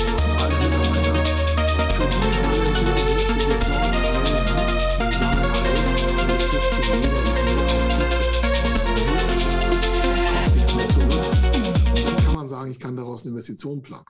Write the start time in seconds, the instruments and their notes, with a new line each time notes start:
Already playing: analog synth bass F1, supersaw synth C#3 F3 A#3 F4
0.07 synth pluck A#3, shekere
0.18 analog synth bass D#2, supersaw synth C#3 F#3 A#3 D#4 D#5, synth pluck A#3, shekere
0.29 shekere
0.39 supersaw synth C#3 F#3 A#3 D#4, synth pluck A#3, shekere
0.50 supersaw synth C#5, synth pluck D#5, shekere
0.61 supersaw synth C#3 F#3 A#3 D#4, synth pluck F#4, shekere
0.71 supersaw synth C#3 F#3 A#3 D#4 C#5, synth pluck C#4, shekere
0.82 supersaw synth C#3 F#3 A#3 D#4, shekere
0.93 shekere
1.03 supersaw synth C#3 F#3 A#3 D#4, synth pluck C#5, shekere
1.14 synth pluck D#4, supersaw synth C#5, shekere
1.25 synth pluck D#4, shekere
1.36 shekere
1.47 shekere
1.57 synth pluck A#3, supersaw synth D#5, shekere
1.67 supersaw synth C#3 F#3 A#3 D#4, synth pluck D#5, shekere
1.79 synth pluck A#3, supersaw synth D#5, shekere
1.89 analog synth bass F#1, supersaw synth C#3 F#3 A#3 F#4, synth pluck A#3, shekere
2.00 supersaw synth C5, shekere
2.11 supersaw synth C#3 F#3 A#3 F#4, synth pluck A#3, shekere
2.22 supersaw synth A4, synth pluck A#5, shekere
2.32 supersaw synth C#3 F#3 A#3 F#4, synth pluck A#4, shekere
2.43 supersaw synth C#3 F#3 A#3 F#4 A4, synth pluck C#4, shekere
2.53 supersaw synth C#3 F#3 A#3 F#4, shekere
2.65 shekere
2.75 supersaw synth C#3 F#3 A#3 F#4, synth pluck F#5, shekere
2.86 synth pluck F#4, supersaw synth A4, shekere
2.97 synth pluck F#4, shekere
3.07 shekere
3.18 shekere
3.28 synth pluck A#3, shekere
3.39 supersaw synth C#3 F#3 A#3 F#4, synth pluck A#5, shekere
3.50 synth pluck A#3, shekere
3.61 analog synth bass F1, supersaw synth C3 F3 A#3 F4 F5, synth pluck A#3, shekere
3.72 shekere
3.82 supersaw synth C3 F3 A#3 F4, synth pluck A#3, shekere
3.93 supersaw synth D#5, synth pluck A#5, shekere
4.04 supersaw synth C3 F3 A#3 F4, synth pluck A#4, shekere
4.13 supersaw synth C3 F3 A#3 F4 D#5, synth pluck C4, shekere
4.25 supersaw synth C3 F3 A#3 F4, shekere
4.36 shekere
4.46 supersaw synth C3 F3 A#3 F4, synth pluck F5, shekere
4.57 synth pluck F4, supersaw synth D#5, shekere
4.68 synth pluck F4, shekere
4.79 shekere
4.89 shekere
5.00 synth pluck A#3, supersaw synth F5, shekere
5.11 supersaw synth C3 F3 A#3 F4, synth pluck A#5, shekere
5.22 synth pluck A#3, supersaw synth F5, shekere
5.32 analog synth bass F1, supersaw synth C3 F3 A#3 F4, synth pluck A#3, shekere
5.43 supersaw synth C#5, shekere
5.54 supersaw synth C3 F3 A#3 F4, synth pluck A#3, shekere
5.64 supersaw synth C5, synth pluck A#5, shekere
5.75 supersaw synth C3 F3 A#3 F4, synth pluck A#4, shekere
5.86 supersaw synth C3 F3 A#3 F4 C5, synth pluck C4, shekere
5.97 supersaw synth C3 F3 A#3 F4, shekere
6.07 shekere
6.18 supersaw synth C3 F3 A#3 F4, synth pluck F5, shekere
6.29 synth pluck F4, supersaw synth C5, shekere
6.39 synth pluck F4, shekere
6.51 shekere
6.61 shekere
6.72 synth pluck A#3, shekere
6.82 supersaw synth C3 F3 A#3 F4, synth pluck A#5, shekere
6.93 synth pluck A#3, shekere
7.03 analog synth bass A#1, supersaw synth C#3 F3 A#3 F4 C#5, synth pluck A#3, shekere
7.15 shekere
7.25 supersaw synth C#3 F3 A#3 F4, synth pluck A#3, shekere
7.36 supersaw synth C5, synth pluck A#5, shekere
7.47 supersaw synth C#3 F3 A#3 F4, synth pluck A#4, shekere
7.57 supersaw synth C#3 F3 A#3 F4 C5, synth pluck C#4, shekere
7.68 supersaw synth C#3 F3 A#3 F4, shekere
7.78 shekere
7.89 supersaw synth C#3 F3 A#3 F4, synth pluck F5, shekere
7.99 synth pluck F4, supersaw synth C5, shekere
8.11 synth pluck F4, shekere
8.22 shekere
8.32 shekere
8.43 synth pluck A#3, supersaw synth C#5, shekere
8.54 supersaw synth C#3 F3 A#3 F4, synth pluck A#5, shekere
8.65 synth pluck A#3, supersaw synth C#5, shekere
8.75 analog synth bass F1, supersaw synth C3 F3 A3 F4, synth pluck A3, shekere
8.86 supersaw synth A#4, shekere
8.96 supersaw synth C3 F3 A3 F4, synth pluck A3, shekere
9.07 supersaw synth F#4, synth pluck A5, shekere
9.18 supersaw synth C3 F3 A3 F4, synth pluck A4, shekere
9.29 supersaw synth C3 F3 A3 F4, synth pluck C4, shekere
9.40 supersaw synth C3 F3 A3 F4, shekere
9.50 shekere
9.61 supersaw synth C3 F3 A3 F4, synth pluck F5, reverse cymbal, shekere
9.72 supersaw synth F4, synth pluck F4, shekere
9.82 synth pluck A4, shekere
9.94 shekere
10.03 synth pluck C4, shekere
10.15 synth pluck F5, shekere
10.25 supersaw synth C3 F3 A3 F4, synth pluck A5, shekere
10.36 synth pluck F5, shekere
10.47 supersaw synth C#3 F#3 A#3 F#4 A#4 C#5, synth pluck A#3, kick, closed hi-hat, shekere
10.57 closed hi-hat, shekere
10.68 analog synth bass F#1, supersaw synth C#3 F#3 A#3 F#4, synth pluck A#3, open hi-hat, shekere
10.79 analog synth bass F#1, supersaw synth A4 C5, synth pluck A#5, closed hi-hat, shekere
10.89 supersaw synth C#3 F#3 A#3 F#4, synth pluck A#4, kick, closed hi-hat, shekere
11.00 supersaw synth C#3 F#3 A#3 F#4 A#4 C#5, synth pluck C#4, closed hi-hat, mid tom, shekere
11.11 analog synth bass F#1, supersaw synth C#3 F#3 A#3 F#4, open hi-hat, shekere
11.22 analog synth bass F#1, closed hi-hat, shekere
11.32 supersaw synth C#3 F#3 A#3 F#4, synth pluck F#5, kick, closed hi-hat, shekere
11.43 synth pluck F#4, supersaw synth A#4 C#5, closed hi-hat, shekere
11.53 analog synth bass F#1, synth pluck F#4, open hi-hat, mid tom, shekere
11.64 analog synth bass C#2, closed hi-hat, shekere
11.75 kick, closed hi-hat, shekere
11.86 synth pluck A#3, supersaw synth A#4 C#5, closed hi-hat, shekere
11.96 analog synth bass F#1, supersaw synth C#3 F#3 A#3 F#4, synth pluck A#5, open hi-hat, shekere
12.07 analog synth bass F#1, synth pluck A#3, supersaw synth A#4 C#5, closed hi-hat, shekere
12.18 supersaw synth C#3 F3 A#3 F4, synth pluck A#3, kick, closed hi-hat, shekere
12.28 supersaw synth C#4 A#4, closed hi-hat, shekere